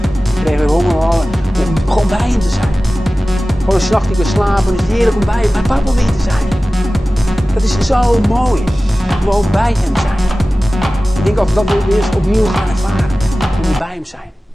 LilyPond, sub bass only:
\new Staff \with { instrumentName = "Sub bass" } { \clef bass \time 4/4 \key fis \minor \tempo 4 = 139 r16 fis,,16 fis,,16 fis,,16 r16 fis,,16 fis,,16 fis,,16 r16 fis,,16 fis,,16 fis,,16 r8 fis,,16 fis,,16 | r16 fis,,16 fis,,16 fis,,16 r16 fis,,16 fis,,16 fis,,16 r16 fis,,16 fis,,16 fis,,16 r8 fis,,16 fis,,16 | r16 fis,,16 fis,,16 fis,,16 r16 fis,,16 fis,,16 fis,,16 r16 fis,,16 fis,,16 fis,,16 r8 fis,,16 fis,,16 | r16 fis,,16 fis,,16 fis,,16 r16 fis,,16 fis,,16 fis,,16 r16 fis,,16 fis,,16 fis,,16 r8 fis,,16 fis,,16 |
r16 fis,,16 fis,,16 fis,,16 r16 fis,,16 fis,,16 fis,,16 r16 fis,,16 fis,,16 fis,,16 r8 fis,,16 fis,,16 | r16 fis,,16 fis,,16 fis,,16 r16 fis,,16 fis,,16 fis,,16 r16 fis,,16 fis,,16 fis,,16 r8 fis,,16 fis,,16 | r16 fis,,16 fis,,16 fis,,16 r16 fis,,16 fis,,16 fis,,16 r16 fis,,16 fis,,16 fis,,16 r8 fis,,16 fis,,16 | r16 fis,,16 fis,,16 fis,,16 r16 fis,,16 fis,,16 fis,,16 r16 fis,,16 fis,,16 fis,,16 r8 fis,,16 fis,,16 | }